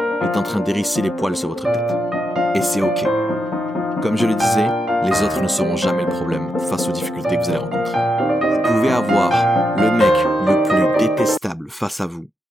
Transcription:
0.00 0.10 A#3 soft
0.00 0.21 A#4 medium
0.11 0.22 D4 soft
0.21 0.33 F3 medium
0.21 1.41 F4 medium
0.35 0.46 D4 soft
0.47 0.59 A#3 soft
0.59 0.70 D4 soft
0.72 0.83 A#3 soft
0.83 0.94 D4 soft
0.96 1.06 F3 soft
1.07 1.19 C4 soft
1.19 1.31 A3 soft
1.31 1.43 C4 soft
1.43 1.55 A3 soft
1.55 1.66 C4 soft
1.65 1.89 A#2 medium
1.65 2.12 D5 medium
1.90 2.06 F3 soft
1.90 2.07 D4 soft
1.90 2.07 F4 soft
2.12 2.29 F3 soft
2.12 2.30 D4 soft
2.12 2.30 F4 soft
2.12 2.33 D#5 medium
2.36 2.53 F3 soft
2.36 2.53 D4 soft
2.36 2.53 F4 soft
2.36 2.63 F5 medium
2.59 2.76 F3 soft
2.59 2.76 D4 soft
2.59 2.76 F4 soft
2.82 2.99 F3 soft
2.82 2.99 D4 soft
2.82 3.00 F4 soft
2.82 3.05 D5 medium
3.05 3.28 A2 medium
3.05 4.15 C5 medium
3.29 3.45 F3 soft
3.29 3.45 D#4 soft
3.29 3.46 F4 soft
3.52 3.68 F3 soft
3.52 3.68 D#4 soft
3.52 3.68 F4 medium
3.75 3.91 F3 soft
3.75 3.91 D#4 soft
3.75 3.91 F4 medium
3.97 4.13 F3 soft
3.97 4.13 D#4 soft
3.97 4.13 F4 medium
4.19 4.36 F3 soft
4.19 4.36 D#4 soft
4.19 4.36 F4 medium
4.40 4.64 A#2 medium
4.40 4.83 G5 loud
4.66 4.82 A#3 soft
4.66 4.82 D4 soft
4.66 4.82 F4 soft
4.87 5.05 A#3 soft
4.87 5.05 D4 soft
4.87 5.05 F4 medium
4.87 5.11 F5 medium
5.11 5.34 D#2 medium
5.11 5.39 D#5 medium
5.35 5.52 G3 soft
5.35 5.52 C4 soft
5.35 5.53 G4 soft
5.58 5.76 G3 soft
5.58 5.77 C4 soft
5.58 5.77 G4 soft
5.58 5.72 D5 medium
5.82 6.06 F2 medium
5.82 6.96 C5 medium
6.07 6.24 F3 soft
6.07 6.24 C4 soft
6.07 6.24 A4 soft
6.31 6.47 F3 soft
6.31 6.47 C4 soft
6.31 6.48 A4 soft
6.54 6.70 F3 soft
6.54 6.71 C4 soft
6.54 6.71 A4 soft
6.78 6.95 F3 soft
6.78 6.95 C4 soft
6.78 6.95 A4 soft
7.01 7.18 F3 soft
7.01 7.18 C4 soft
7.01 7.18 A4 soft
7.25 7.48 A#2 medium
7.25 7.53 D5 medium
7.49 7.65 F3 soft
7.49 7.66 A#3 soft
7.49 7.66 A#4 soft
7.71 7.89 F3 soft
7.71 7.89 A#3 soft
7.71 7.90 A#4 soft
7.71 7.92 F5 medium
7.94 8.17 A#2 medium
7.94 8.17 G5 medium
8.18 8.35 D#3 soft
8.18 8.35 C4 soft
8.18 8.36 G4 soft
8.18 8.29 F5 medium
8.29 8.41 D5 medium
8.41 8.58 D#3 soft
8.41 8.58 C4 soft
8.41 8.59 G4 soft
8.41 8.52 D#5 medium
8.52 8.63 D5 medium
8.64 8.86 A2 medium
8.64 9.09 D#5 medium
8.88 9.03 F3 soft
8.88 9.04 C4 soft
8.88 9.04 F4 medium
9.09 9.26 F3 medium
9.09 9.26 C4 medium
9.09 9.26 F4 medium
9.09 9.23 F5 loud
9.31 9.54 A#2 medium
9.31 9.59 G5 loud
9.56 9.72 F3 medium
9.56 9.72 D4 medium
9.56 9.72 F4 medium
9.78 9.95 F3 medium
9.78 9.96 D4 medium
9.78 9.96 F4 medium
9.78 9.99 F5 loud
10.00 10.24 D#2 medium
10.00 10.47 C5 loud
10.24 10.41 D#3 soft
10.24 10.41 D#4 soft
10.24 10.42 G4 soft
10.47 10.64 D#3 medium
10.47 10.65 D#4 medium
10.47 10.65 G4 medium
10.47 10.61 D5 medium
10.70 10.88 D#3 medium
10.70 10.88 D#4 soft
10.70 10.89 G4 medium
10.70 10.82 D#5 loud
10.82 10.94 C5 medium
10.94 11.12 D#3 soft
10.94 11.12 D#4 soft
10.94 11.12 G4 soft
10.94 11.15 D5 medium
11.18 11.36 D#3 soft
11.18 11.36 D#4 soft
11.18 11.36 G4 soft
11.18 11.30 C5 medium
11.29 11.37 A4 medium

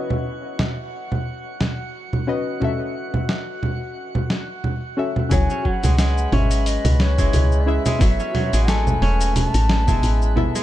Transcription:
0.00 2.23 C#4 medium
0.00 2.24 F#4 medium
0.00 5.32 F#4 medium
0.00 2.25 B4 medium
0.00 2.25 D#5 medium
0.00 5.32 F#5 medium
0.10 low conga medium
0.59 snare medium
0.59 low conga medium
1.12 low conga medium
1.61 snare medium
1.61 low conga medium
2.13 low conga medium
2.27 2.58 C#4 loud
2.27 2.58 F#4 medium
2.27 2.58 B4 medium
2.27 2.59 D#5 loud
2.60 4.93 C#4 medium
2.60 4.94 F#4 medium
2.60 4.95 A4 medium
2.60 low conga medium
2.64 4.95 E5 loud
3.14 low conga medium
3.29 snare medium
3.63 low conga medium
4.15 low conga medium
4.30 snare medium
4.64 low conga medium
4.97 5.27 C#4 loud
4.97 5.28 F#4 medium
4.97 5.28 A4 medium
4.97 5.28 E5 loud
5.16 low conga medium
5.29 5.46 C#2 loud
5.29 5.64 F#3 medium
5.29 7.14 C#4 loud
5.29 7.14 E4 medium
5.29 7.15 G#4 medium
5.29 10.62 B4 medium
5.29 5.67 G#5 loud
5.29 10.62 B5 medium
5.29 kick loud
5.29 open hi-hat medium
5.29 low conga medium
5.29 cabasa medium
5.33 7.16 C#5 loud
5.50 6.32 C#4 medium
5.50 cabasa soft
5.65 7.99 F#3 medium
5.65 6.35 F#5 loud
5.65 kick medium
5.84 6.27 C#2 medium
5.84 5.98 G#3 medium
5.84 open hi-hat soft
5.84 low conga medium
5.84 cabasa medium
5.99 7.18 G#3 medium
5.99 snare medium
5.99 open hi-hat medium
5.99 cabasa medium
6.18 cabasa soft
6.32 6.78 G#1 loud
6.32 8.07 C#4 medium
6.32 6.69 E5 loud
6.32 open hi-hat soft
6.32 low conga medium
6.51 open hi-hat soft
6.51 cabasa medium
6.66 7.02 D#5 loud
6.66 open hi-hat medium
6.66 cabasa medium
6.85 7.28 C#2 loud
6.85 open hi-hat medium
6.85 low conga medium
6.85 cabasa soft
7.00 7.70 C#5 loud
7.00 snare medium
7.00 open hi-hat soft
7.18 7.85 G#3 medium
7.18 7.63 C#4 medium
7.18 7.63 E4 medium
7.18 7.64 G#4 medium
7.18 7.64 E5 medium
7.18 kick loud
7.18 open hi-hat soft
7.18 cabasa medium
7.33 7.79 C#2 loud
7.33 open hi-hat medium
7.33 low conga medium
7.33 cabasa medium
7.52 cabasa soft
7.66 7.97 C#4 medium
7.66 7.97 E4 medium
7.66 7.97 G#4 medium
7.66 8.71 E5 loud
7.66 7.98 E5 loud
7.86 8.06 G#3 medium
7.86 open hi-hat soft
7.86 low conga medium
7.86 cabasa medium
7.99 8.15 A1 loud
7.99 8.33 F#3 medium
7.99 9.83 B3 loud
7.99 9.84 E4 medium
7.99 9.85 A4 medium
7.99 kick loud
7.99 open hi-hat medium
7.99 cabasa medium
8.03 9.85 E5 loud
8.20 9.02 C#4 medium
8.20 cabasa soft
8.35 10.62 F#3 medium
8.35 open hi-hat soft
8.35 low conga medium
8.53 8.97 A1 medium
8.53 9.87 G#3 medium
8.53 open hi-hat soft
8.53 cabasa medium
8.68 9.94 A3 medium
8.68 9.38 G#5 loud
8.68 snare medium
8.68 open hi-hat medium
8.68 cabasa medium
8.87 low conga medium
8.87 cabasa soft
9.02 9.48 E1 loud
9.02 10.62 C#4 medium
9.02 open hi-hat soft
9.21 open hi-hat soft
9.21 cabasa medium
9.36 10.37 A5 loud
9.36 open hi-hat medium
9.36 low conga medium
9.36 cabasa medium
9.54 9.98 A1 loud
9.54 open hi-hat medium
9.54 cabasa soft
9.70 snare medium
9.70 open hi-hat soft
9.87 10.54 G#3 medium
9.87 10.33 B3 medium
9.87 10.33 E4 medium
9.87 10.34 E5 medium
9.87 10.33 A5 medium
9.87 kick loud
9.87 open hi-hat soft
9.87 low conga medium
9.87 cabasa medium
10.03 10.49 A1 loud
10.03 open hi-hat medium
10.03 cabasa medium
10.22 cabasa soft
10.36 10.62 B3 loud
10.36 10.62 E4 medium
10.36 10.62 A4 medium
10.36 10.62 E5 loud
10.36 low conga medium
10.55 10.62 G#3 medium
10.55 open hi-hat soft
10.55 cabasa medium

